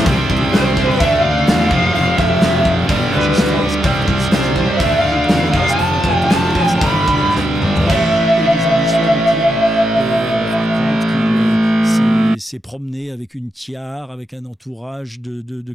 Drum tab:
CC |----------------|----------------|----------------|----------------|
HH |o---o---o---o---|o---o---o---o---|o---o---o---o---|o---o---o-------|
SD |----o-------o---|--o-o-------o---|----o-------o---|----o-------o---|
T2 |----------------|----------------|----------------|--------------o-|
FT |----------------|----------------|----------------|---------------o|
BD |o-o---o-o-----o-|--o---o-o-------|o-o---o-o-----o-|--o---o-o-o-----|

CC |x---------------|----------------|
HH |----------------|----------------|
SD |--------r-------|----------------|
T2 |----------------|----------------|
FT |----------------|----------------|
BD |o---------------|----------------|